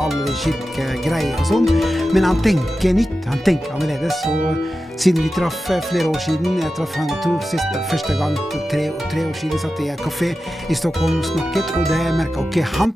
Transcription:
Already playing: D2 A3
0.11 D4 D5 F5
0.15 F4 C5
0.26 C2 D4 F4 C5 E5
0.31 C5
0.41 B1 B2 B4 D5
0.46 B4
0.52 B4 D5
0.58 B3 D4 F4 D5
0.63 B4 D5
0.70 B4
0.75 B1 B3 D4 F4 B4 D5
0.80 D5
0.85 B4 D5
0.89 B1 B2 B4
0.96 B4 D5
1.03 B3 D4 F4 B4 D5
1.09 D5
1.18 B1 B3 D4 F4 G4 B4
1.33 E3 A4
1.37 E2 C5
1.50 A3 C4 E4 A4 C5
1.64 A3 C4 E4 B4 C5 D5 E5
1.68 E2
1.82 E2 E3 B4 E5
1.91 C5 E5
1.98 D4 E4 G#4 C5 E5
2.07 C5 E5
2.12 A#1 D4 E4 G#4 C5 E5
2.20 C5
2.25 C5 E5
2.30 A1 A3 E5
2.35 C5 E5
2.43 A4 B4 C5 E5
2.50 C5 E5
2.57 C5 E5
2.61 A1 A4 B4 C5 E5
2.65 C5 E5
2.71 C5
2.77 F#1 F#3 C#5 E5
2.95 E4 F#4 A#4
3.10 F#2 E4 F#4 A#4
3.26 B1 B3
3.32 F#4 B4
3.43 A4 B4 D5
3.60 A4 B4 C#5 D5
3.76 B1 F#3 B4
3.80 D5
3.91 A4 B4 D5
4.06 A4 B4 D5 F#5
4.22 E2 E3 E5 G5
4.39 E4 G4 B4
4.55 E4 G4 B4
4.71 E2 B2
4.87 E4 G4 B4
5.03 E4 G4 B4
5.16 D2 F#4 B4
5.22 D3
5.32 A4 C#5
5.36 B3 D4 A4
5.50 B3 D4 A4 C#5 E5
5.65 D2 D3 D5 F#5
5.82 B3 D4 A4 C#5 E5
5.99 B3 D4 A4 B4 D5
6.14 F#2 F#3 C#5 F#5
6.29 C#4 F#4 A#4 C#5 E5
6.44 C#4 F#4 A#4 B4 D5
6.61 F#2 C#3 A#4 C#5
6.78 C#4 F#4 A#4
6.93 C#4 F#4 A#4 F#5 A#5
7.09 G2 G3 D5 A5
7.25 D4 G4 B4
7.38 D4 G4 B4 G5
7.43 E5
7.55 D3 G5 B5
7.61 G2
7.70 D4 G4 B4 E5 G5
7.87 D4 G4 B4 D5 F#5
8.04 G3 B4 E5
8.08 G2
8.21 E4 G4 D5
8.36 E4 G4 A4 C#5 D5
8.51 G3 B4 D5
8.56 G2
8.71 E4 G4 D5
8.88 E4 G4 D5
9.00 F#3 F#4 A#4
9.04 F#2
9.19 F#4 A#4 C#5
9.34 F#4 G4 A#4 B4 C#5
9.50 F#2 C#3 A#4 C#5
9.66 F#4 A#4 C#5
9.80 F#4 A#4 C#5
9.98 B1 B3 B4 D5
10.06 B4 D5
10.11 B4 C#5 D5
10.16 B4 D5
10.21 B4
10.27 B4 C#5 D5
10.36 B4 D5
10.44 B1 F#3 B4 D5
10.52 B4 D5
10.59 B4 C#5 D5
10.64 D5
10.69 B4
10.77 B4 C#5 D5
10.93 E2 E3 B4 E5
11.07 G4 B4 D#5
11.12 E4 B4
11.23 E4 G4 C5 E5
11.27 B4
11.37 B4 F#5
11.43 B1 B2
11.55 C5 E5
11.61 E4 G4 B4
11.68 G5
11.74 D#2 E4 G4 B4 E5
11.85 C5 E5
11.91 C2 C3
12.07 E4 G4 C5
12.22 E4 G4 C5
12.37 G2 G3
12.54 E4 G4 C5
12.71 C2 E4 G4 C5 D#5
12.75 B4

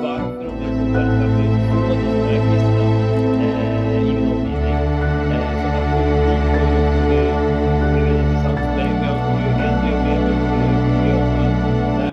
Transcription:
Already playing: B3 D4 F#4 B4 D5 E5 F#5 E6
0.18 B1 B2 D4
0.43 A1 A2 C4 E4 A4 E5
0.94 F#5 F#6
1.71 C6
4.50 D2 D3 A3 D4 A4 D5 F#5
5.01 F#5 F#6
6.54 A6
7.81 G4 F#6
8.57 B1 B2 A3 D4 A4 B4 D5 F#5 A6
9.59 F#5 F#6

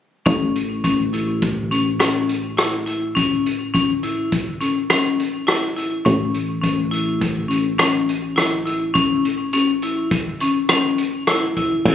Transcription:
0.26 A1 C#4, kick, closed hi-hat
0.56 closed hi-hat
0.84 C#4, kick, closed hi-hat
1.13 E4, closed hi-hat
1.42 kick, closed hi-hat
1.71 C#4, closed hi-hat
1.99 C#4, cross-stick, closed hi-hat
2.29 closed hi-hat
2.57 E4, cross-stick, closed hi-hat
2.86 E4, closed hi-hat
3.15 C#4, kick, closed hi-hat
3.46 closed hi-hat
3.74 C#4, kick, closed hi-hat
4.03 E4, closed hi-hat
4.32 kick, closed hi-hat
4.61 C#4, closed hi-hat
4.90 C#4, cross-stick, closed hi-hat
5.19 closed hi-hat
5.47 E4, cross-stick, closed hi-hat
5.76 E4, closed hi-hat
6.05 A1 C#4, kick, closed hi-hat
6.34 closed hi-hat
6.62 C#4, kick, closed hi-hat
6.91 E4, closed hi-hat
7.21 kick, closed hi-hat
7.49 C#4, closed hi-hat
7.79 C#4, cross-stick, closed hi-hat
8.09 closed hi-hat
8.36 E4, cross-stick, closed hi-hat
8.65 E4, closed hi-hat
8.94 C#4, kick, closed hi-hat
9.25 closed hi-hat
9.53 C#4, closed hi-hat
9.82 E4, closed hi-hat
10.11 kick, closed hi-hat
10.40 C#4, closed hi-hat
10.69 C#4, cross-stick, closed hi-hat
10.98 closed hi-hat
11.27 E4, cross-stick, closed hi-hat
11.57 E4, kick, closed hi-hat
11.85 A1 E4, kick, crash

